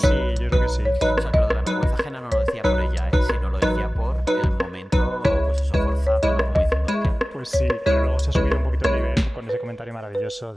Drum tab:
HH |--x---x---x---x-|--x---x---x---x-|--x---x---x---x-|--x---x---------|
SD |-------r-r--r--r|----r-r-----r---|-------r-r--r--r|----r-r-o-------|
BD |o--o----o--o----|---o-------o--o-|o--o----o--o----|---o----o-------|